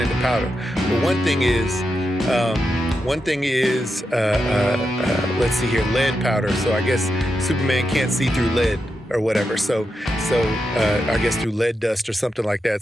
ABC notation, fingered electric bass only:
X:1
M:4/4
L:1/8
Q:1/4=84
K:F#mix
V:1 name="Fingered electric bass" clef=bass
B,,, B,,, F,,4 B,,, E,, | z4 B,,2 F,, B,,, | B,,, B,,, F,,4 B,,, E,, | z4 =A,,, B,,, =D,, A,,, |]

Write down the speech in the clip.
into powder. Well, one thing is. Um, one thing is, uh, uh, uh, let's see here, lead powder. So I guess Superman can't see through lead or whatever. So, so uh, I guess through lead dust or something like that.